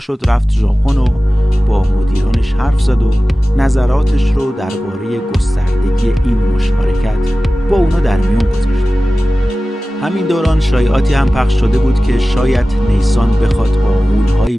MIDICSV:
0, 0, Header, 1, 5, 480
1, 0, Start_track
1, 0, Tempo, 638298
1, 180, Time_signature, 4, 2, 24, 8
1, 10881, End_track
2, 0, Start_track
2, 0, Title_t, "Synth texture"
2, 0, Program_c, 0, 99
2, 179, Note_on_c, 0, 70, 78
2, 10881, Note_off_c, 0, 70, 0
2, 10881, End_track
3, 0, Start_track
3, 0, Title_t, "Analog synth pad"
3, 0, Program_c, 1, 89
3, 179, Note_on_c, 1, 56, 78
3, 419, Note_on_c, 1, 70, 76
3, 512, Note_on_c, 1, 61, 65
3, 656, Note_on_c, 1, 66, 80
3, 10881, Note_off_c, 1, 56, 0
3, 10881, Note_off_c, 1, 61, 0
3, 10881, Note_off_c, 1, 66, 0
3, 10881, Note_off_c, 1, 70, 0
3, 10881, End_track
4, 0, Start_track
4, 0, Title_t, "Sub bass"
4, 0, Program_c, 2, 38
4, 180, Note_on_c, 2, 32, 95
4, 1361, Note_off_c, 2, 32, 0
4, 1379, Note_on_c, 2, 30, 71
4, 1972, Note_off_c, 2, 30, 0
4, 1998, Note_on_c, 2, 32, 92
4, 2087, Note_off_c, 2, 32, 0
4, 2100, Note_on_c, 2, 32, 96
4, 3280, Note_off_c, 2, 32, 0
4, 4019, Note_on_c, 2, 30, 92
4, 5200, Note_off_c, 2, 30, 0
4, 5220, Note_on_c, 2, 28, 74
4, 5813, Note_off_c, 2, 28, 0
4, 5838, Note_on_c, 2, 30, 91
4, 5927, Note_off_c, 2, 30, 0
4, 5939, Note_on_c, 2, 30, 96
4, 7120, Note_off_c, 2, 30, 0
4, 7859, Note_on_c, 2, 32, 96
4, 9040, Note_off_c, 2, 32, 0
4, 9059, Note_on_c, 2, 30, 72
4, 9653, Note_off_c, 2, 30, 0
4, 9677, Note_on_c, 2, 32, 95
4, 9766, Note_off_c, 2, 32, 0
4, 9778, Note_on_c, 2, 32, 99
4, 10881, Note_off_c, 2, 32, 0
4, 10881, End_track
5, 0, Start_track
5, 0, Title_t, "Drums"
5, 178, Note_on_c, 9, 42, 53
5, 180, Note_on_c, 9, 36, 107
5, 253, Note_off_c, 9, 42, 0
5, 255, Note_off_c, 9, 36, 0
5, 421, Note_on_c, 9, 42, 39
5, 496, Note_off_c, 9, 42, 0
5, 663, Note_on_c, 9, 42, 62
5, 738, Note_off_c, 9, 42, 0
5, 800, Note_on_c, 9, 36, 54
5, 875, Note_off_c, 9, 36, 0
5, 1140, Note_on_c, 9, 42, 64
5, 1215, Note_off_c, 9, 42, 0
5, 1379, Note_on_c, 9, 42, 38
5, 1454, Note_off_c, 9, 42, 0
5, 1615, Note_on_c, 9, 42, 59
5, 1690, Note_off_c, 9, 42, 0
5, 1759, Note_on_c, 9, 36, 90
5, 1835, Note_off_c, 9, 36, 0
5, 2093, Note_on_c, 9, 42, 54
5, 2169, Note_off_c, 9, 42, 0
5, 2344, Note_on_c, 9, 42, 45
5, 2419, Note_off_c, 9, 42, 0
5, 2479, Note_on_c, 9, 36, 92
5, 2554, Note_off_c, 9, 36, 0
5, 2575, Note_on_c, 9, 42, 58
5, 2650, Note_off_c, 9, 42, 0
5, 3057, Note_on_c, 9, 42, 51
5, 3132, Note_off_c, 9, 42, 0
5, 3302, Note_on_c, 9, 42, 41
5, 3377, Note_off_c, 9, 42, 0
5, 3530, Note_on_c, 9, 42, 61
5, 3605, Note_off_c, 9, 42, 0
5, 4018, Note_on_c, 9, 42, 55
5, 4019, Note_on_c, 9, 36, 116
5, 4093, Note_off_c, 9, 42, 0
5, 4094, Note_off_c, 9, 36, 0
5, 4261, Note_on_c, 9, 42, 41
5, 4336, Note_off_c, 9, 42, 0
5, 4497, Note_on_c, 9, 42, 64
5, 4572, Note_off_c, 9, 42, 0
5, 4639, Note_on_c, 9, 36, 57
5, 4714, Note_off_c, 9, 36, 0
5, 4981, Note_on_c, 9, 42, 56
5, 5056, Note_off_c, 9, 42, 0
5, 5221, Note_on_c, 9, 42, 38
5, 5296, Note_off_c, 9, 42, 0
5, 5461, Note_on_c, 9, 42, 55
5, 5536, Note_off_c, 9, 42, 0
5, 5599, Note_on_c, 9, 36, 94
5, 5674, Note_off_c, 9, 36, 0
5, 5944, Note_on_c, 9, 42, 56
5, 6019, Note_off_c, 9, 42, 0
5, 6182, Note_on_c, 9, 42, 41
5, 6257, Note_off_c, 9, 42, 0
5, 6319, Note_on_c, 9, 36, 89
5, 6394, Note_off_c, 9, 36, 0
5, 6415, Note_on_c, 9, 42, 59
5, 6490, Note_off_c, 9, 42, 0
5, 6659, Note_on_c, 9, 42, 39
5, 6735, Note_off_c, 9, 42, 0
5, 6899, Note_on_c, 9, 42, 54
5, 6974, Note_off_c, 9, 42, 0
5, 7142, Note_on_c, 9, 42, 44
5, 7217, Note_off_c, 9, 42, 0
5, 7382, Note_on_c, 9, 42, 52
5, 7457, Note_off_c, 9, 42, 0
5, 7860, Note_on_c, 9, 36, 106
5, 7860, Note_on_c, 9, 42, 59
5, 7935, Note_off_c, 9, 36, 0
5, 7935, Note_off_c, 9, 42, 0
5, 8095, Note_on_c, 9, 42, 39
5, 8170, Note_off_c, 9, 42, 0
5, 8336, Note_on_c, 9, 42, 59
5, 8411, Note_off_c, 9, 42, 0
5, 8480, Note_on_c, 9, 36, 54
5, 8555, Note_off_c, 9, 36, 0
5, 8820, Note_on_c, 9, 42, 57
5, 8896, Note_off_c, 9, 42, 0
5, 9054, Note_on_c, 9, 42, 38
5, 9130, Note_off_c, 9, 42, 0
5, 9299, Note_on_c, 9, 42, 57
5, 9374, Note_off_c, 9, 42, 0
5, 9440, Note_on_c, 9, 36, 93
5, 9515, Note_off_c, 9, 36, 0
5, 9776, Note_on_c, 9, 42, 50
5, 9851, Note_off_c, 9, 42, 0
5, 10020, Note_on_c, 9, 42, 37
5, 10095, Note_off_c, 9, 42, 0
5, 10159, Note_on_c, 9, 36, 89
5, 10235, Note_off_c, 9, 36, 0
5, 10263, Note_on_c, 9, 42, 51
5, 10338, Note_off_c, 9, 42, 0
5, 10732, Note_on_c, 9, 42, 54
5, 10807, Note_off_c, 9, 42, 0
5, 10881, End_track
0, 0, End_of_file